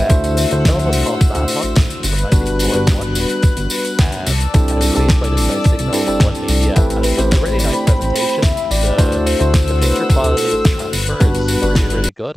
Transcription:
Already playing: soft synth lead E5
0.09 analog synth bass D2, tine electric piano A3 D4 E4 F#4 C5, string section C5 F#5 E6, kick, closed hi-hat, tambourine
0.24 closed hi-hat, tambourine
0.37 open hi-hat, tambourine
0.50 analog synth bass D2, tine electric piano A3 D4 E4 F#4 C5, closed hi-hat, tambourine
0.65 kick, snare, closed hi-hat, tambourine
0.79 closed hi-hat, tambourine
0.93 analog synth bass C2, open hi-hat, tambourine
1.07 closed hi-hat, tambourine
1.21 kick, closed hi-hat, tambourine
1.35 analog synth bass D2, closed hi-hat, tambourine
1.48 open hi-hat, tambourine
1.63 analog synth bass A1, closed hi-hat, tambourine
1.76 analog synth bass A1, kick, snare, closed hi-hat, tambourine
1.90 closed hi-hat, tambourine
2.03 analog synth bass G1, string section B4 F#6, open hi-hat, tambourine
2.18 closed hi-hat, tambourine
2.31 analog synth bass G1, tine electric piano G3 B3 D4 F#4 B4, kick, closed hi-hat, tambourine
2.46 closed hi-hat, tambourine
2.59 open hi-hat, tambourine
2.73 analog synth bass G1, tine electric piano G3 B3 D4 F#4 B4, closed hi-hat, tambourine
2.87 kick, snare, closed hi-hat, tambourine
3.01 closed hi-hat, tambourine
3.15 analog synth bass D1, open hi-hat, tambourine
3.29 closed hi-hat, tambourine
3.43 analog synth bass G1, kick, closed hi-hat, tambourine
3.57 analog synth bass G1, closed hi-hat, tambourine
3.70 open hi-hat, tambourine
3.85 closed hi-hat, tambourine
3.99 analog synth bass D2, kick, snare, closed hi-hat, tambourine
4.12 closed hi-hat, tambourine
4.26 analog synth bass C2, string section D5 A5 E6, open hi-hat, tambourine
4.40 closed hi-hat, tambourine
4.54 analog synth bass C2, tine electric piano G3 C4 D4 E4 A4, kick, closed hi-hat, tambourine
4.68 closed hi-hat, tambourine
4.81 open hi-hat, tambourine
4.95 analog synth bass C2, tine electric piano G3 C4 D4 E4 A4, closed hi-hat, tambourine
5.09 kick, snare, closed hi-hat, tambourine
5.24 closed hi-hat, tambourine
5.37 analog synth bass A1, open hi-hat, tambourine
5.51 closed hi-hat, tambourine
5.64 kick, closed hi-hat, tambourine
5.79 analog synth bass C2, closed hi-hat, tambourine
5.92 tine electric piano G3 C4 D4 E4 A4, open hi-hat, tambourine
6.06 analog synth bass G1, tine electric piano G3 C4 D4 E4 A4, closed hi-hat, tambourine
6.20 analog synth bass G1, kick, snare, closed hi-hat, tambourine
6.35 closed hi-hat, tambourine
6.48 analog synth bass C2, open hi-hat, tambourine
6.62 closed hi-hat, tambourine
6.76 analog synth bass A1, tine electric piano A3 C4 E4 G4 B4, soft synth lead A4, string section G5 B5, kick, closed hi-hat, tambourine
6.90 closed hi-hat, tambourine
7.03 soft synth lead B4, open hi-hat, tambourine
7.17 analog synth bass A1, tine electric piano A3 C4 E4 G4 C5, closed hi-hat, tambourine
7.31 soft synth lead C5, kick, snare, closed hi-hat, tambourine
7.46 closed hi-hat, tambourine
7.59 analog synth bass G1, soft synth lead D5, open hi-hat, tambourine
7.73 closed hi-hat, tambourine
7.87 analog synth bass A1, soft synth lead C5, kick, closed hi-hat, tambourine
8.01 analog synth bass A1, closed hi-hat, tambourine
8.15 open hi-hat, tambourine
8.29 closed hi-hat, tambourine
8.42 analog synth bass E2, soft synth lead E5, kick, snare, closed hi-hat, tambourine
8.57 closed hi-hat, tambourine
8.70 analog synth bass A1, soft synth lead D5, open hi-hat, tambourine
8.85 closed hi-hat, tambourine
8.98 analog synth bass D2, tine electric piano A3 D4 E4 F#4 C5, string section C5 F#5 E6, kick, closed hi-hat, tambourine
9.12 closed hi-hat, tambourine
9.27 soft synth lead C5, open hi-hat, tambourine
9.39 analog synth bass D2, tine electric piano A3 D4 E4 F#4 C5, closed hi-hat, tambourine
9.54 kick, snare, closed hi-hat, tambourine
9.68 closed hi-hat, tambourine
9.82 analog synth bass C2, soft synth lead B4, open hi-hat, tambourine
9.96 closed hi-hat, tambourine
10.09 soft synth lead A4, kick, closed hi-hat, tambourine
10.24 analog synth bass D2, closed hi-hat, tambourine
10.37 open hi-hat, tambourine
10.51 analog synth bass A1, closed hi-hat, tambourine
10.65 analog synth bass A1, kick, snare, closed hi-hat, tambourine
10.79 closed hi-hat, tambourine
10.93 analog synth bass G1, string section B4 F#6, open hi-hat, tambourine
11.07 closed hi-hat, tambourine
11.20 analog synth bass G1, tine electric piano G3 B3 D4 F#4 B4, kick, closed hi-hat, tambourine
11.35 closed hi-hat, tambourine
11.48 open hi-hat, tambourine
11.61 analog synth bass G1, tine electric piano G3 B3 D4 F#4 B4, closed hi-hat, tambourine
11.75 kick, snare, closed hi-hat, tambourine
11.90 closed hi-hat, tambourine
12.04 analog synth bass D1, open hi-hat, tambourine

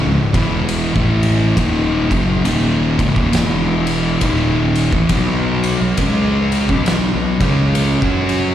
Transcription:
0.07 fingered electric bass C#1, distorted electric guitar C#2 G#2
0.34 fingered electric bass E1, distorted electric guitar E2 B2 E3, kick, ride
0.69 ride
0.94 fingered electric bass A1, distorted electric guitar A2 E3 A3, kick
1.23 ride
1.56 fingered electric bass D#1, distorted electric guitar D#2 A#2 D#3, kick, ride
2.11 fingered electric bass F#1, distorted electric guitar F#2 C#3 F#3, kick, ride
2.45 fingered electric bass D#1, distorted electric guitar D#2 A#2 D#3, ride
2.99 fingered electric bass C#1, distorted electric guitar C#2 G#2, kick, ride
3.16 fingered electric bass D#1, distorted electric guitar D#2 A#2, kick
3.33 fingered electric bass E1, distorted electric guitar E2 B2 E3, snare, ride
3.87 ride
4.21 fingered electric bass D#1, distorted electric guitar D#2 A#2 D#3, kick, ride
4.75 ride
4.92 fingered electric bass A1, distorted electric guitar A2 E3, kick
5.09 fingered electric bass B1, distorted electric guitar B2 F#3 B3, kick, ride
5.64 ride
5.81 fingered electric bass B1, distorted electric guitar B2 F#3
5.97 fingered electric bass C#2, distorted electric guitar C#3 G#3 C#4, kick, ride
6.52 ride
6.69 fingered electric bass B1, distorted electric guitar B2 F#3 B3, kick
6.86 snare, ride
7.14 fingered electric bass B1, distorted electric guitar B2 F#3
7.40 fingered electric bass C#2, distorted electric guitar C#3 G#3 C#4, kick, ride
7.75 ride
8.02 fingered electric bass F#2, distorted electric guitar F#3 C#4 F#4, kick
8.29 ride

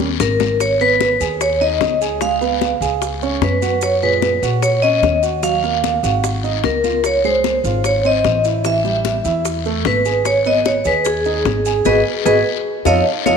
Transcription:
Already playing: upright bass D#2
0.00 high bongo
0.20 upright bass G#1, vibraphone A#4, high bongo, low bongo, high conga, short guiro, maracas
0.40 high bongo, low conga, short guiro, maracas
0.60 vibraphone C#5, high bongo, high conga, long guiro, maracas
0.80 grand piano B3 B4, vibraphone B4, high conga, maracas
1.00 high bongo, high conga, short guiro, maracas
1.20 upright bass D#2, grand piano G#4 G#5, high conga, short guiro, maracas
1.41 vibraphone C#5, high bongo, high conga, long guiro, maracas
1.61 grand piano D#4 D#5, vibraphone D#5, high conga, maracas
1.80 upright bass C#2, high bongo, low bongo, high conga, short guiro, maracas
2.01 grand piano G#4 G#5, short guiro, maracas
2.21 grand piano G#3 G#4, vibraphone F5, high bongo, high conga, long guiro, maracas
2.41 grand piano B3 B4, high bongo, high conga, maracas
2.61 high bongo, high conga, short guiro, maracas
2.81 upright bass C#2, grand piano G#4 G#5, high bongo, high conga, short guiro, maracas
3.02 high bongo, high conga, long guiro, maracas
3.22 grand piano C#4 C#5, high conga, maracas
3.41 upright bass F#2, vibraphone B4, high bongo, low bongo, high conga, short guiro, maracas
3.62 grand piano F#4 F#5, high bongo, high conga, short guiro, maracas
3.81 vibraphone C#5, high bongo, high conga, long guiro, maracas
4.02 grand piano A#2 G#4, vibraphone B4, high conga, maracas
4.22 high bongo, high conga, short guiro, maracas
4.42 upright bass A#2, grand piano F#4 F#5, high conga, short guiro, maracas
4.62 vibraphone C#5, high bongo, high conga, long guiro, maracas
4.82 grand piano C#4 C#5, vibraphone D#5, high conga, maracas
5.02 upright bass D#2, high bongo, low bongo, high conga, short guiro, maracas
5.23 grand piano F#4 F#5, short guiro, maracas
5.43 grand piano F#3 F#4, vibraphone F5, high bongo, high conga, long guiro, maracas
5.63 grand piano A#3 A#4, high bongo, high conga, maracas
5.84 high bongo, high conga, short guiro, maracas
6.03 upright bass G#1, grand piano F#4 F#5, high bongo, high conga, short guiro, maracas
6.24 high bongo, high conga, long guiro, maracas
6.44 grand piano D#4 D#5, high conga, maracas
6.64 upright bass C#2, vibraphone A#4, high bongo, low bongo, high conga, short guiro, maracas
6.84 grand piano F4 F5, high bongo, high conga, short guiro, maracas
7.04 vibraphone C#5, high bongo, long guiro, maracas
7.24 grand piano G#3 G#4, vibraphone C5, high conga, maracas
7.44 high bongo, high conga, short guiro, maracas
7.64 upright bass G#1, grand piano F4 F5, high conga, short guiro, maracas
7.84 vibraphone C#5, high bongo, high conga, long guiro, maracas
8.04 grand piano C4 C5, vibraphone D#5, high conga, maracas
8.24 upright bass A1, high bongo, low bongo, high conga, short guiro, maracas
8.44 grand piano E4 E5, short guiro, maracas
8.64 grand piano E3 E4, vibraphone E5, high bongo, high conga, long guiro, maracas
8.84 grand piano G3 G4, high bongo, high conga, maracas
9.05 high bongo, high conga, short guiro, maracas
9.25 upright bass E2, grand piano E4 E5, high bongo, high conga, short guiro, maracas
9.45 high bongo, high conga, long guiro, maracas
9.65 grand piano A3 A4, high conga, maracas
9.85 upright bass G#1, vibraphone B4, high bongo, low bongo, high conga, short guiro, maracas
10.05 grand piano G#4 G#5, high bongo, short guiro, maracas
10.25 vibraphone C#5, high bongo, high conga, long guiro, maracas
10.45 grand piano B3 B4, vibraphone D#5, high conga, maracas
10.65 vibraphone C#5, high bongo, high conga, short guiro, maracas
10.85 upright bass D#2, grand piano G#4 G#5, vibraphone B4, high conga, short guiro, maracas
11.05 vibraphone G#4, high bongo, high conga, long guiro, maracas
11.25 grand piano D#4 D#5, high conga, maracas
11.45 upright bass G#1, high bongo, low bongo, high conga, short guiro, maracas
11.65 grand piano G#4 G#5, short guiro, maracas
11.85 upright bass G#1, grand piano F#4 G#4 B4, vibraphone G#4 B4 D#5, high bongo, high conga, long guiro, maracas
12.25 upright bass G#1, grand piano F#4 G#4 B4, vibraphone G#4 B4 D#5, high bongo, high conga, long guiro, maracas
12.85 upright bass F2, grand piano D#4 F4 A4, vibraphone C#5 D#5 F5, high bongo, high conga, long guiro, maracas
13.25 upright bass F2, grand piano D#4 F4 A4, vibraphone C#5 D#5 F5, high bongo, high conga, maracas

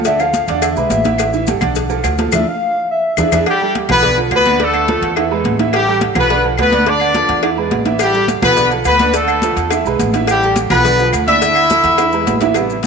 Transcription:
Already playing: upright bass D2
0.05 grand piano D3 D4 D5, soft synth lead E5, cowbell, high conga, low agogo, maracas
0.19 grand piano F3 F4 A4, soft synth lead F5, high conga, low agogo, claves, maracas
0.34 cowbell, high conga, maracas
0.48 upright bass E2, grand piano D3 D4 D5, cowbell, high conga, low agogo, maracas
0.62 soft synth lead E5, cowbell, high conga, low agogo, claves, maracas
0.76 upright bass B1, grand piano G#3 G#4 B4, high conga, maracas
0.90 upright bass A1, soft synth lead E5, cowbell, high conga, low timbale, low agogo, maracas
1.04 grand piano E3 E4 E5, cowbell, high conga, low agogo, maracas
1.18 cowbell, high conga, low agogo, claves, maracas
1.33 grand piano E3 E4 E5, high conga, maracas
1.47 grand piano G3 G4 A4, cowbell, high conga, low agogo, maracas
1.61 upright bass B1, grand piano D3 D4 D5, cowbell, high conga, low conga, low agogo, claves, maracas
1.75 cowbell, high conga, low conga, maracas
1.90 grand piano F3 F4 A4, high conga, low agogo, maracas
2.04 upright bass D2, cowbell, high conga, low timbale, low agogo, claves, maracas
2.18 grand piano F3 F4 A4, cowbell, high conga, maracas
2.32 upright bass D2, grand piano D4 E4 F4, soft synth lead E5, cowbell, low conga, high timbale, claves, maracas
2.48 soft synth lead F5
2.91 soft synth lead E5
3.17 upright bass E2, grand piano D4 E4 G#4, soft synth lead E5, cowbell, low conga, high timbale, claves, maracas
3.32 upright bass E2, grand piano D4 E4 G#4, cowbell, low conga, high timbale, claves, maracas
3.46 horn section G3 G4, cowbell, high conga, low agogo, claves
3.61 grand piano G3 G4 A4, high conga
3.75 cowbell, high conga, low agogo
3.89 upright bass B1, grand piano F3 F4 A4, horn section B3 B4, cowbell, high conga, low conga, low agogo, claves
4.03 grand piano D3 D4 D5, cowbell, high conga, low conga
4.18 grand piano F3 F4 A4, high conga, low agogo
4.31 upright bass D2, horn section B3, cowbell, high conga, low timbale, low agogo, claves
4.35 horn section B4
4.46 grand piano D3 D4 D5, cowbell, high conga
4.60 grand piano D3 D4 D5, horn section A3 A4, cowbell, high conga, low agogo
4.74 high conga, low agogo, claves
4.88 grand piano F3 F4 A4, cowbell, high conga
5.01 upright bass E2, cowbell, high conga, low agogo
5.16 grand piano E3 E4 E5, cowbell, high conga, low agogo, claves
5.31 grand piano G#3 G#4 B4, high conga
5.44 upright bass A1, cowbell, high conga, low agogo
5.59 grand piano E3 E4 E5, cowbell, high conga, low agogo
5.73 horn section G3 G4, cowbell, low agogo, claves
5.88 grand piano G3 G4 A4, high conga
6.01 cowbell, high conga, low agogo
6.15 upright bass B1, grand piano F3 F4 A4, horn section B3 B4, cowbell, high conga, low conga, low agogo, claves
6.30 grand piano D3 D4 D5, cowbell, high conga
6.44 grand piano F3 F4 A4, high conga, low agogo
6.58 upright bass D2, horn section B3 B4, cowbell, high conga, low timbale, low agogo, claves
6.72 grand piano D3 D4 D5, cowbell, high conga
6.86 grand piano D3 D4 D5, horn section D4 D5, cowbell, low agogo
7.00 high conga, low agogo, claves
7.15 grand piano F3 F4 A4, cowbell, high conga
7.29 upright bass E2, cowbell, high conga, low agogo
7.43 grand piano E3 E4 E5, cowbell, high conga, low agogo, claves
7.57 grand piano G#3 G#4 B4, high conga
7.71 upright bass A1, cowbell, high conga, low timbale, low agogo
7.85 grand piano E3 E4 E5, cowbell, high conga, low agogo
7.99 horn section G3 G4, cowbell, high conga, low agogo, claves, maracas
8.14 grand piano G3 G4 A4, high conga, maracas
8.28 cowbell, high conga, low agogo, maracas
8.42 upright bass B1, grand piano F3 F4 A4, horn section B3 B4, cowbell, high conga, low conga, low agogo, claves, maracas
8.56 grand piano D3 D4 D5, cowbell, high conga, low conga, maracas
8.71 grand piano F3 F4 A4, high conga, low agogo, maracas
8.85 upright bass D2, horn section B3 B4, cowbell, high conga, low agogo, claves, maracas
8.99 grand piano D3 D4 D5, cowbell, high conga, maracas
9.13 grand piano D3 D4 D5, horn section A3 A4, cowbell, low agogo, maracas
9.28 high conga, low agogo, claves, maracas
9.42 grand piano F3 F4 A4, cowbell, high conga, maracas
9.56 upright bass E2, cowbell, high conga, low agogo, maracas
9.70 grand piano E3 E4 E5, cowbell, high conga, low agogo, claves, maracas
9.85 upright bass B1, grand piano G#3 G#4 B4, high conga, maracas
9.99 upright bass A1, cowbell, high conga, low agogo, maracas
10.13 grand piano E3 E4 E5, cowbell, high conga, low agogo, maracas
10.27 horn section G3 G4, cowbell, high conga, low agogo, claves, maracas
10.43 grand piano G3 G4 A4, high conga, maracas
10.56 cowbell, high conga, low agogo, maracas
10.70 upright bass B1, grand piano F3 F4 A4, horn section B3 B4, cowbell, high conga, low conga, low agogo, claves, maracas
10.85 grand piano D3 D4 D5, cowbell, high conga, low conga, maracas
10.99 grand piano F3 F4 A4, low agogo, maracas
11.13 upright bass D2, cowbell, high conga, low agogo, claves, maracas
11.27 grand piano D3 D4 D5, horn section E4 E5, cowbell, high conga, maracas
11.42 grand piano D3 D4 D5, cowbell, high conga, low agogo, maracas
11.55 high conga, low agogo, claves, maracas
11.70 grand piano F3 F4 A4, cowbell, high conga, maracas
11.84 upright bass E2, cowbell, high conga, low agogo, maracas
11.98 grand piano E3 E4 E5, cowbell, high conga, high timbale, low agogo, claves, maracas
12.12 grand piano G#3 G#4 B4, high conga, maracas
12.27 upright bass A1, cowbell, high conga, low timbale, low agogo, maracas
12.41 grand piano E3 E4 E5, cowbell, high conga, low timbale, low agogo, maracas
12.54 grand piano C3 G3 B3, cowbell, low agogo, claves, maracas
12.70 high conga, maracas
12.83 cowbell

